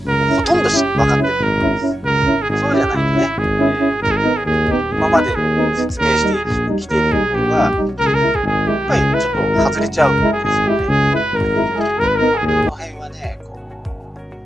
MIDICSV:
0, 0, Header, 1, 6, 480
1, 0, Start_track
1, 0, Tempo, 441176
1, 59, Time_signature, 9, 3, 24, 8
1, 13808, End_track
2, 0, Start_track
2, 0, Title_t, "Flugelhorn"
2, 0, Program_c, 0, 56
2, 7773, Note_on_c, 0, 68, 58
2, 7993, Note_on_c, 0, 67, 59
2, 8010, Note_off_c, 0, 68, 0
2, 8517, Note_off_c, 0, 67, 0
2, 8693, Note_on_c, 0, 70, 89
2, 8800, Note_on_c, 0, 68, 62
2, 8817, Note_off_c, 0, 70, 0
2, 8869, Note_on_c, 0, 70, 88
2, 8885, Note_off_c, 0, 68, 0
2, 9082, Note_on_c, 0, 68, 51
2, 9098, Note_off_c, 0, 70, 0
2, 9174, Note_off_c, 0, 68, 0
2, 9180, Note_on_c, 0, 68, 74
2, 9439, Note_on_c, 0, 67, 62
2, 9455, Note_off_c, 0, 68, 0
2, 9663, Note_on_c, 0, 68, 60
2, 9680, Note_off_c, 0, 67, 0
2, 9937, Note_on_c, 0, 71, 66
2, 9953, Note_off_c, 0, 68, 0
2, 10159, Note_on_c, 0, 70, 77
2, 10175, Note_off_c, 0, 71, 0
2, 10683, Note_off_c, 0, 70, 0
2, 10851, Note_on_c, 0, 70, 89
2, 11197, Note_off_c, 0, 70, 0
2, 11221, Note_on_c, 0, 68, 57
2, 11328, Note_off_c, 0, 68, 0
2, 11339, Note_on_c, 0, 68, 80
2, 11596, Note_on_c, 0, 67, 61
2, 11613, Note_off_c, 0, 68, 0
2, 11833, Note_on_c, 0, 68, 63
2, 11850, Note_off_c, 0, 67, 0
2, 12084, Note_off_c, 0, 68, 0
2, 12091, Note_on_c, 0, 71, 74
2, 12334, Note_on_c, 0, 70, 69
2, 12350, Note_off_c, 0, 71, 0
2, 12792, Note_on_c, 0, 68, 72
2, 12808, Note_off_c, 0, 70, 0
2, 13030, Note_on_c, 0, 70, 92
2, 13046, Note_off_c, 0, 68, 0
2, 13096, Note_on_c, 0, 71, 84
2, 13112, Note_off_c, 0, 70, 0
2, 13214, Note_on_c, 0, 70, 88
2, 13231, Note_off_c, 0, 71, 0
2, 13431, Note_on_c, 0, 68, 61
2, 13447, Note_off_c, 0, 70, 0
2, 13524, Note_off_c, 0, 68, 0
2, 13538, Note_on_c, 0, 68, 89
2, 13804, Note_off_c, 0, 68, 0
2, 13808, End_track
3, 0, Start_track
3, 0, Title_t, "Trumpet"
3, 0, Program_c, 1, 56
3, 85, Note_on_c, 1, 70, 100
3, 480, Note_on_c, 1, 68, 79
3, 496, Note_off_c, 1, 70, 0
3, 570, Note_off_c, 1, 68, 0
3, 574, Note_on_c, 1, 68, 94
3, 835, Note_on_c, 1, 67, 87
3, 851, Note_off_c, 1, 68, 0
3, 1070, Note_on_c, 1, 68, 94
3, 1086, Note_off_c, 1, 67, 0
3, 1308, Note_off_c, 1, 68, 0
3, 1337, Note_on_c, 1, 71, 92
3, 1555, Note_on_c, 1, 70, 83
3, 1571, Note_off_c, 1, 71, 0
3, 2061, Note_off_c, 1, 70, 0
3, 2236, Note_on_c, 1, 70, 105
3, 2634, Note_on_c, 1, 68, 96
3, 2650, Note_off_c, 1, 70, 0
3, 2717, Note_off_c, 1, 68, 0
3, 2723, Note_on_c, 1, 68, 80
3, 2982, Note_on_c, 1, 67, 87
3, 2998, Note_off_c, 1, 68, 0
3, 3212, Note_on_c, 1, 64, 96
3, 3229, Note_off_c, 1, 67, 0
3, 3680, Note_on_c, 1, 68, 80
3, 3697, Note_off_c, 1, 64, 0
3, 4368, Note_off_c, 1, 68, 0
3, 4375, Note_on_c, 1, 70, 101
3, 4471, Note_on_c, 1, 68, 89
3, 4487, Note_off_c, 1, 70, 0
3, 4532, Note_on_c, 1, 70, 94
3, 4548, Note_off_c, 1, 68, 0
3, 4753, Note_on_c, 1, 68, 78
3, 4769, Note_off_c, 1, 70, 0
3, 4848, Note_off_c, 1, 68, 0
3, 4854, Note_on_c, 1, 68, 94
3, 5124, Note_on_c, 1, 67, 78
3, 5141, Note_off_c, 1, 68, 0
3, 5351, Note_on_c, 1, 68, 89
3, 5367, Note_off_c, 1, 67, 0
3, 5607, Note_on_c, 1, 71, 88
3, 5623, Note_off_c, 1, 68, 0
3, 5821, Note_on_c, 1, 68, 84
3, 5837, Note_off_c, 1, 71, 0
3, 6349, Note_off_c, 1, 68, 0
3, 6514, Note_on_c, 1, 70, 106
3, 6889, Note_on_c, 1, 68, 76
3, 6906, Note_off_c, 1, 70, 0
3, 7006, Note_off_c, 1, 68, 0
3, 7014, Note_on_c, 1, 68, 71
3, 7252, Note_off_c, 1, 68, 0
3, 7503, Note_on_c, 1, 70, 88
3, 7745, Note_on_c, 1, 68, 80
3, 7762, Note_off_c, 1, 70, 0
3, 7990, Note_on_c, 1, 67, 74
3, 8006, Note_off_c, 1, 68, 0
3, 8515, Note_off_c, 1, 67, 0
3, 8693, Note_on_c, 1, 70, 102
3, 8777, Note_on_c, 1, 68, 81
3, 8793, Note_off_c, 1, 70, 0
3, 8858, Note_on_c, 1, 70, 91
3, 8874, Note_off_c, 1, 68, 0
3, 9088, Note_on_c, 1, 68, 74
3, 9105, Note_off_c, 1, 70, 0
3, 9187, Note_off_c, 1, 68, 0
3, 9210, Note_on_c, 1, 68, 80
3, 9439, Note_on_c, 1, 67, 73
3, 9455, Note_off_c, 1, 68, 0
3, 9675, Note_on_c, 1, 68, 89
3, 9692, Note_off_c, 1, 67, 0
3, 9943, Note_on_c, 1, 71, 75
3, 9959, Note_off_c, 1, 68, 0
3, 10157, Note_on_c, 1, 70, 82
3, 10174, Note_off_c, 1, 71, 0
3, 10682, Note_off_c, 1, 70, 0
3, 10852, Note_on_c, 1, 70, 92
3, 11198, Note_off_c, 1, 70, 0
3, 11237, Note_on_c, 1, 68, 75
3, 11337, Note_off_c, 1, 68, 0
3, 11364, Note_on_c, 1, 68, 89
3, 11623, Note_on_c, 1, 67, 80
3, 11639, Note_off_c, 1, 68, 0
3, 11848, Note_on_c, 1, 68, 102
3, 11864, Note_off_c, 1, 67, 0
3, 12096, Note_off_c, 1, 68, 0
3, 12130, Note_on_c, 1, 71, 91
3, 12358, Note_on_c, 1, 70, 82
3, 12375, Note_off_c, 1, 71, 0
3, 12845, Note_on_c, 1, 68, 86
3, 12861, Note_off_c, 1, 70, 0
3, 13051, Note_on_c, 1, 70, 106
3, 13067, Note_off_c, 1, 68, 0
3, 13143, Note_on_c, 1, 71, 84
3, 13159, Note_off_c, 1, 70, 0
3, 13238, Note_on_c, 1, 70, 97
3, 13255, Note_off_c, 1, 71, 0
3, 13458, Note_on_c, 1, 68, 92
3, 13474, Note_off_c, 1, 70, 0
3, 13537, Note_off_c, 1, 68, 0
3, 13567, Note_on_c, 1, 68, 94
3, 13808, Note_off_c, 1, 68, 0
3, 13808, End_track
4, 0, Start_track
4, 0, Title_t, "Trombone"
4, 0, Program_c, 2, 57
4, 315, Note_on_c, 2, 64, 56
4, 407, Note_off_c, 2, 64, 0
4, 795, Note_on_c, 2, 64, 56
4, 888, Note_off_c, 2, 64, 0
4, 1283, Note_on_c, 2, 64, 51
4, 1375, Note_off_c, 2, 64, 0
4, 1757, Note_on_c, 2, 64, 59
4, 1848, Note_off_c, 2, 64, 0
4, 1989, Note_on_c, 2, 64, 39
4, 2078, Note_off_c, 2, 64, 0
4, 2471, Note_on_c, 2, 64, 59
4, 2561, Note_off_c, 2, 64, 0
4, 2964, Note_on_c, 2, 64, 63
4, 3053, Note_off_c, 2, 64, 0
4, 3432, Note_on_c, 2, 64, 67
4, 3525, Note_off_c, 2, 64, 0
4, 3912, Note_on_c, 2, 64, 65
4, 4002, Note_off_c, 2, 64, 0
4, 4136, Note_on_c, 2, 64, 52
4, 4226, Note_off_c, 2, 64, 0
4, 4609, Note_on_c, 2, 63, 62
4, 4703, Note_off_c, 2, 63, 0
4, 5098, Note_on_c, 2, 63, 59
4, 5192, Note_off_c, 2, 63, 0
4, 5592, Note_on_c, 2, 63, 60
4, 5684, Note_off_c, 2, 63, 0
4, 6071, Note_on_c, 2, 63, 64
4, 6160, Note_off_c, 2, 63, 0
4, 6291, Note_on_c, 2, 63, 46
4, 6382, Note_off_c, 2, 63, 0
4, 6774, Note_on_c, 2, 63, 55
4, 6867, Note_off_c, 2, 63, 0
4, 7263, Note_on_c, 2, 63, 50
4, 7356, Note_off_c, 2, 63, 0
4, 7759, Note_on_c, 2, 63, 48
4, 7850, Note_off_c, 2, 63, 0
4, 8222, Note_on_c, 2, 63, 56
4, 8314, Note_off_c, 2, 63, 0
4, 8459, Note_on_c, 2, 63, 39
4, 8549, Note_off_c, 2, 63, 0
4, 8941, Note_on_c, 2, 64, 49
4, 9033, Note_off_c, 2, 64, 0
4, 9433, Note_on_c, 2, 64, 46
4, 9525, Note_off_c, 2, 64, 0
4, 9922, Note_on_c, 2, 64, 57
4, 10014, Note_off_c, 2, 64, 0
4, 10398, Note_on_c, 2, 64, 74
4, 10488, Note_off_c, 2, 64, 0
4, 10636, Note_on_c, 2, 64, 55
4, 10724, Note_off_c, 2, 64, 0
4, 11134, Note_on_c, 2, 64, 61
4, 11221, Note_off_c, 2, 64, 0
4, 11619, Note_on_c, 2, 64, 63
4, 11706, Note_off_c, 2, 64, 0
4, 12108, Note_on_c, 2, 64, 51
4, 12195, Note_off_c, 2, 64, 0
4, 12580, Note_on_c, 2, 64, 59
4, 12667, Note_off_c, 2, 64, 0
4, 12811, Note_on_c, 2, 64, 47
4, 12896, Note_off_c, 2, 64, 0
4, 13284, Note_on_c, 2, 63, 68
4, 13373, Note_off_c, 2, 63, 0
4, 13764, Note_on_c, 2, 63, 53
4, 13808, Note_off_c, 2, 63, 0
4, 13808, End_track
5, 0, Start_track
5, 0, Title_t, "Euphonium"
5, 0, Program_c, 3, 58
5, 326, Note_on_c, 3, 61, 57
5, 416, Note_off_c, 3, 61, 0
5, 815, Note_on_c, 3, 61, 55
5, 904, Note_off_c, 3, 61, 0
5, 1294, Note_on_c, 3, 61, 51
5, 1384, Note_off_c, 3, 61, 0
5, 1756, Note_on_c, 3, 61, 54
5, 1847, Note_off_c, 3, 61, 0
5, 1977, Note_on_c, 3, 61, 53
5, 2068, Note_off_c, 3, 61, 0
5, 2454, Note_on_c, 3, 61, 69
5, 2548, Note_off_c, 3, 61, 0
5, 2951, Note_on_c, 3, 61, 69
5, 3043, Note_off_c, 3, 61, 0
5, 3428, Note_on_c, 3, 61, 57
5, 3522, Note_off_c, 3, 61, 0
5, 3911, Note_on_c, 3, 61, 70
5, 4001, Note_off_c, 3, 61, 0
5, 4133, Note_on_c, 3, 61, 64
5, 4224, Note_off_c, 3, 61, 0
5, 4626, Note_on_c, 3, 59, 64
5, 4717, Note_off_c, 3, 59, 0
5, 5117, Note_on_c, 3, 59, 60
5, 5207, Note_off_c, 3, 59, 0
5, 5597, Note_on_c, 3, 59, 57
5, 5688, Note_off_c, 3, 59, 0
5, 6059, Note_on_c, 3, 59, 53
5, 6151, Note_off_c, 3, 59, 0
5, 6280, Note_on_c, 3, 59, 57
5, 6373, Note_off_c, 3, 59, 0
5, 6774, Note_on_c, 3, 55, 59
5, 6867, Note_off_c, 3, 55, 0
5, 7274, Note_on_c, 3, 55, 60
5, 7364, Note_off_c, 3, 55, 0
5, 7758, Note_on_c, 3, 55, 50
5, 7849, Note_off_c, 3, 55, 0
5, 8241, Note_on_c, 3, 55, 53
5, 8329, Note_off_c, 3, 55, 0
5, 8475, Note_on_c, 3, 55, 52
5, 8562, Note_off_c, 3, 55, 0
5, 8936, Note_on_c, 3, 56, 48
5, 9029, Note_off_c, 3, 56, 0
5, 9426, Note_on_c, 3, 56, 67
5, 9519, Note_off_c, 3, 56, 0
5, 9921, Note_on_c, 3, 56, 48
5, 10013, Note_off_c, 3, 56, 0
5, 10407, Note_on_c, 3, 56, 56
5, 10495, Note_off_c, 3, 56, 0
5, 10629, Note_on_c, 3, 56, 65
5, 10718, Note_off_c, 3, 56, 0
5, 11118, Note_on_c, 3, 56, 73
5, 11208, Note_off_c, 3, 56, 0
5, 11605, Note_on_c, 3, 56, 68
5, 11695, Note_off_c, 3, 56, 0
5, 12091, Note_on_c, 3, 56, 60
5, 12182, Note_off_c, 3, 56, 0
5, 12552, Note_on_c, 3, 56, 68
5, 12644, Note_off_c, 3, 56, 0
5, 12792, Note_on_c, 3, 56, 59
5, 12882, Note_off_c, 3, 56, 0
5, 13279, Note_on_c, 3, 59, 66
5, 13369, Note_off_c, 3, 59, 0
5, 13774, Note_on_c, 3, 59, 55
5, 13808, Note_off_c, 3, 59, 0
5, 13808, End_track
6, 0, Start_track
6, 0, Title_t, "Tuba"
6, 0, Program_c, 4, 58
6, 55, Note_on_c, 4, 37, 80
6, 323, Note_off_c, 4, 37, 0
6, 539, Note_on_c, 4, 32, 84
6, 808, Note_off_c, 4, 32, 0
6, 1030, Note_on_c, 4, 37, 91
6, 1297, Note_off_c, 4, 37, 0
6, 1519, Note_on_c, 4, 32, 102
6, 1900, Note_off_c, 4, 32, 0
6, 2208, Note_on_c, 4, 37, 79
6, 2476, Note_off_c, 4, 37, 0
6, 2703, Note_on_c, 4, 32, 94
6, 2968, Note_off_c, 4, 32, 0
6, 3194, Note_on_c, 4, 37, 83
6, 3458, Note_off_c, 4, 37, 0
6, 3666, Note_on_c, 4, 32, 93
6, 4048, Note_off_c, 4, 32, 0
6, 4373, Note_on_c, 4, 32, 93
6, 4637, Note_off_c, 4, 32, 0
6, 4854, Note_on_c, 4, 39, 97
6, 5121, Note_off_c, 4, 39, 0
6, 5349, Note_on_c, 4, 32, 96
6, 5614, Note_off_c, 4, 32, 0
6, 5837, Note_on_c, 4, 39, 92
6, 6216, Note_off_c, 4, 39, 0
6, 6529, Note_on_c, 4, 39, 88
6, 6795, Note_off_c, 4, 39, 0
6, 7020, Note_on_c, 4, 34, 80
6, 7285, Note_off_c, 4, 34, 0
6, 7514, Note_on_c, 4, 39, 102
6, 7778, Note_off_c, 4, 39, 0
6, 7985, Note_on_c, 4, 34, 86
6, 8369, Note_off_c, 4, 34, 0
6, 8698, Note_on_c, 4, 37, 75
6, 8963, Note_off_c, 4, 37, 0
6, 9172, Note_on_c, 4, 32, 100
6, 9441, Note_off_c, 4, 32, 0
6, 9659, Note_on_c, 4, 37, 92
6, 9929, Note_off_c, 4, 37, 0
6, 10157, Note_on_c, 4, 32, 95
6, 10539, Note_off_c, 4, 32, 0
6, 10852, Note_on_c, 4, 37, 83
6, 11120, Note_off_c, 4, 37, 0
6, 11350, Note_on_c, 4, 32, 98
6, 11615, Note_off_c, 4, 32, 0
6, 11840, Note_on_c, 4, 37, 102
6, 12105, Note_off_c, 4, 37, 0
6, 12321, Note_on_c, 4, 32, 94
6, 12703, Note_off_c, 4, 32, 0
6, 13030, Note_on_c, 4, 32, 82
6, 13294, Note_off_c, 4, 32, 0
6, 13510, Note_on_c, 4, 39, 96
6, 13776, Note_off_c, 4, 39, 0
6, 13808, End_track
0, 0, End_of_file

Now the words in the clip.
ほとんど分かってると思います。そうじゃないとね、今までの説明してきているところがやっぱりちょっと外れちゃうんですよねその辺はねこ